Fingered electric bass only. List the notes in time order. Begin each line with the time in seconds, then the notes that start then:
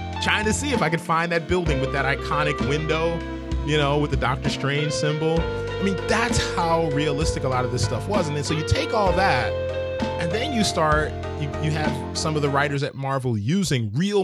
Already playing: F2
0.43 F2
0.74 F3
1.66 C2
2.60 C2
3.52 C2
4.13 C2
4.44 C3
5.36 G1
6.28 G1
7.21 G1
7.83 G1
8.15 G2
9.06 F1
10.00 F1
10.92 F1
11.54 F1
11.84 F2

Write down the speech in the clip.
trying to see if I could find that building with that iconic window you know, with the Doctor Strange symbol. I mean, that's how realistic a lot of this stuff was. And then so you take all that and then you start, you, you have some of the writers at Marvel using real